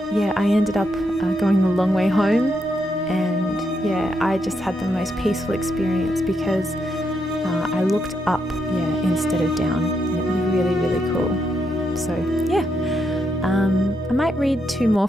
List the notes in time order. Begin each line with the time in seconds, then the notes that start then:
Already playing: E2 B2 E3 D#4 D#5
0.12 B4
0.69 F#5
0.74 E4
1.66 D#4
2.18 G5
2.63 D#4
3.58 E4
4.53 B3
5.47 E4
6.41 B3 D#4
7.01 F#4
8.33 D#4
9.87 D#5
10.26 F#4
11.19 D#4
12.16 E4
12.64 D#4
14.04 E4 F#5
14.38 F#5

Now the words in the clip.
yeah, I ended up uh, going the long way home. And yeah, I just had the most peaceful experience because uh, I looked up, yeah, instead of down, and it was really, really cool. So, yeah, um, I might read two more